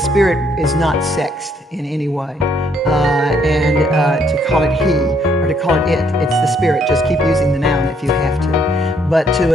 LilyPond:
<<
  \new Staff \with { instrumentName = "Vibraphone" } { \time 4/4 \key fis \major \tempo 4 = 101 gis''2~ gis''8 r4. | r8 bis'8 ais'16 a'16 ais'8 bis'16 cis''16 dis''8 cis''16 bis'16 dis''8 | cis''4. r4 fis''8~ \tuplet 3/2 { fis''8 dis''4 } | cis''8 r2. r8 | }
  \new Staff \with { instrumentName = "Grand piano" } { \time 4/4 \key fis \major <cis' eis' gis'>8 r8 <cis' eis' gis'>8 <cis' fis' ais'>8 r2 | <cis' fis' ais'>8 r16 <cis' fis' ais'>8 r16 <cis' fis' ais'>8 r16 <dis' fis' ais'>8. r8 <dis' fis' ais'>16 r16 | <eis' gis' cis''>8 r16 <eis' gis' cis''>8 r16 <fis' b' dis''>8 r16 <fis' b' dis''>8. r8 <fis' b' dis''>16 r16 | <fis' ais' cis''>8 r16 <fis' ais' cis''>8 r16 <fis' ais' cis''>8 r16 <fis' ais' dis''>8. r8 <fis' ais' dis''>16 r16 | }
  \new Staff \with { instrumentName = "Grand piano" } { \clef bass \time 4/4 \key fis \major cis4. r2 r8 | r2 dis4. r8 | cis4. dis4. r4 | r2 dis4. r8 | }
  \new Staff \with { instrumentName = "Fingered electric bass" } { \clef bass \time 4/4 \key fis \major cis,8 b,,8 cis,8 fis,,8 r2 | fis,,8. ais,,8 r16 ais,,16 cis,16 dis,8 dis8 dis,16 r16 b,,16 bis,,16 | cis,8. eis,8 r16 dis,16 eis,16 fis,8 ais,8 gis,16 r16 e,,16 eis,,16 | fis,,8. ais,,8 r16 ais,,16 cis,16 dis,8 fis,8 eis,16 r16 b,,16 bis,,16 | }
>>